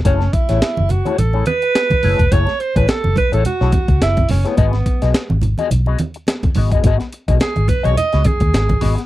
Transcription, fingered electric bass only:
X:1
M:4/4
L:1/16
Q:"Swing 16ths" 1/4=106
K:F#dor
V:1 name="Fingered electric bass" clef=bass
F,,,2 z A,,, z F,,,2 z A,,,2 z4 F,,, E,,, | F,,, z2 A,,, z F,,, z A,,, z B,,, z C,, F,,,2 F,,, z | G,,,2 z B,,, z G,,,2 z B,,,2 z4 G,,, F,,, | G,,, z2 B,,, z G,,, z B,,, z C,, z D,, G,,,2 G,,, z |]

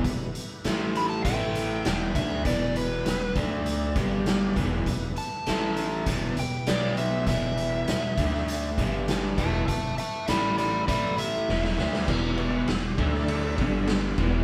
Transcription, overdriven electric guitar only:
X:1
M:4/4
L:1/8
Q:1/4=100
K:Em
V:1 name="Overdriven electric guitar" clef=bass
[E,,B,,] z [A,,E,A,]2 [A,,E,A,]2 [E,,B,,E,] [D,A,D] | [E,,B,,E,]2 [E,,B,,] [D,A,D]2 [G,,D,G,]2 [E,,B,,E,] | [E,,B,,] z [A,,E,A,]2 [E,,B,,E,] [E,,B,,] [B,,F,B,]2 | [E,,B,,E,]2 [E,,B,,] [D,A,D]2 [G,,D,G,]2 [E,,B,,E,] |
[E,,B,,] z [A,,E,A,]2 [A,,E,A,]2 [E,,B,,E,] [D,A,D] | [E,,B,,E,]2 [E,,B,,] [D,A,D]2 [G,,D,G,]2 [E,,B,,E,] |]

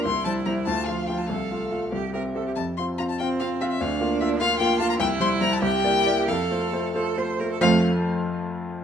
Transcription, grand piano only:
X:1
M:6/8
L:1/8
Q:3/8=95
K:F
V:1 name="Grand piano"
C,, [G,Ec] [G,Ec] D,, [F,Ff] [F,Ff] | C,, [A,Ff] [A,Ff] C,, [CGe] [CGe] | F,, [CFf] [CFf] [CFf] [CFf] [CFf] | D,, [B,Ff] [B,Ff] [B,Ff] [B,Ff] [B,Ff] |
C,, [G,Ec] [G,Ec] C,, [B,Ed] [B,Ed] | F,, [A,Fc] [A,Fc] [A,Fc] [A,Fc] [A,Fc] | [F,,F,A,Fcf] z4 z |]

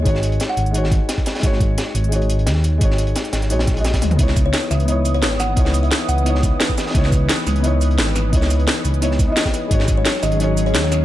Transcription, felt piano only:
X:1
M:4/4
L:1/16
Q:1/4=174
K:C#m
V:1 name="Felt piano"
[G,DFc]8 [G,DFc]8 | [G,DFc]8 [G,DFc]8 | [G,DFc]8 [G,DFc]3 [G,DFd]4- [G,DFd] | [B,DEc]8 [B,DEc]8 |
[B,DEc]8 [B,DEc]8 | [B,DEc]8 [B,DEc]8 | [B,DEc]8 [B,DEc]3 [B,DEd]4- [B,DEd] | [G,DFc]8 [G,DFc]8 |]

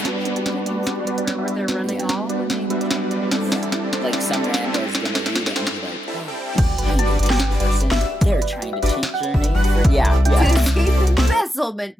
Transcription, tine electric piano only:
X:1
M:4/4
L:1/8
Q:1/4=147
K:G
V:1 name="Tine electric piano"
[G,B,DFB]4- [G,B,DFB] [G,B,DFB]3 | [G,B,DFB]4- [G,B,DFB] [G,B,DFB]3 | [G,CDEA]4- [G,CDEA] [G,CDEA]3 | [G,CDEA]4 z4 |
z8 | z8 | z8 |]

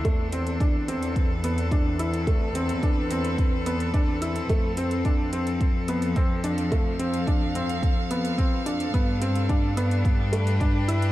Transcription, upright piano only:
X:1
M:4/4
L:1/8
Q:1/4=108
K:Am
V:1 name="Upright piano"
A, C D C2 B, D E | A, C D C2 B, D E | A, C D C2 B, C D | A, C D C2 B, C D |
B, C D B,2 A, D E |]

